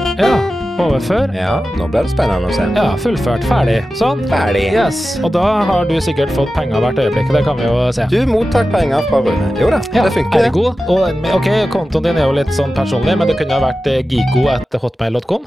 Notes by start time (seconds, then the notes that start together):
0.04 D2 F4
0.21 D3 G#3 C4 F4 G4
0.32 F2
0.50 F4
0.60 G2
0.78 F3 B3 D#4
0.89 A#2
1.17 G2
1.46 D#2 D5
1.65 B4
1.73 D2 D#3 A#3
1.93 D#4
2.03 C2 G4
2.22 A#4
2.31 A#1 C5
2.48 A#3 C#4 G#4 A#4 C5
2.59 G#1 F#4
2.77 G#4
2.87 D#2 G4
3.07 A#3
3.15 C#2 D#3 G3 C#4 F4
3.36 F4
3.43 C2 G#3 C4 G4 A#4
3.63 F4
3.73 D#2 F#4
3.91 G4
4.01 C2 G#4
4.19 C4
4.29 F2 G#3 C4 D#4 G4 A#4
4.47 G4
4.58 D#2 F#4
4.74 D#3 A#3 C#4 F4 F#4
4.86 F#2 D#4
5.04 C#4
5.14 G#2 C4
5.42 F2
5.59 F3 C4 D#4 B4
5.71 C#2 C5
5.90 A#4
5.99 F2 A4
6.18 G#4
6.27 C2 F3 C4 D#4 G4
6.45 A#4, muted upright bass stroke
6.55 D#2 C5
6.74 G#4
6.83 D2 G4
7.01 G#4, muted upright bass stroke
7.12 C2 A#4
7.30 C5
7.40 G1 B4
7.57 F3 B3 D4 G4
7.68 B1
7.96 C2
8.24 D#2
8.33 C2
8.40 A#1 D#3 A#3 D4
8.52 G2 D#5
8.70 G4
8.80 A#2 A#4
8.98 D5
9.08 A2 C5
9.25 G3 C4 D#4 A#4
9.36 G2 A4
9.46 D#2
9.55 C2 G#4
9.65 D2 F#4
9.82 muted upright bass stroke
9.93 F#2 D3 A3 C4 F#4 B4
10.12 A#4
10.21 G2
10.49 F2
10.77 D2 F5
10.96 D5
11.06 A#1 A4
11.24 A#3 E4 G4 A#4
11.34 C2
11.62 C#2 A#3 E4 G4
11.90 D2
12.07 A#3 E4 G4
12.18 E2 A#4
12.36 G4
12.46 F2 G#4
12.65 C4
12.75 G2 D#4
12.92 G4
13.02 G#2 F3 G#3 D#4 G4 G#4
13.21 C5
13.31 F2 D#5
13.50 F#5
13.59 D2
13.76 muted upright bass stroke
13.87 D#2
14.15 C2 F#5
14.28 G5
14.36 F#5
14.43 A1 D#5
14.60 F3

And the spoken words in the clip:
Ja, overfør. Ja, nå blir det spennende å se. Ja, fullført. Ferdig. Sånn. Ferdig. Yes. Og da har du sikkert fått penger hvert øyeblikk. Det kan vi jo se. Du mottar penger fra Rune. Jo da, Ja, det funker. det. ergo. Og, ok, kontoen din er jo litt sånn personlig, men det kunne ha vært eh, giko at hotmail.com.